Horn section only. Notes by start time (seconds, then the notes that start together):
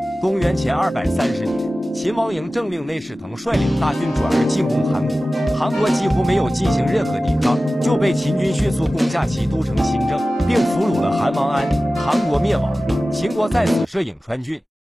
3.92 A#2 G3 D#4
5.33 D#3 D4 G4
5.72 G3 D#4 A#4
10.16 C3 A3 F4
11.56 F3 E4 A4
11.96 C3 A3 F4